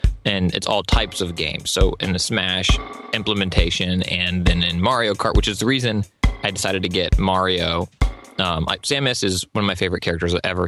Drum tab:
HH |xxxxxxxxxxxxxxxx|xxxxxxxxxxxxxxxx|xxxxxxxx--------|
SD |----r----r--r---|----r-------r---|----r-----------|
BD |o---o---o---o---|o---o---o---o---|o---o-----------|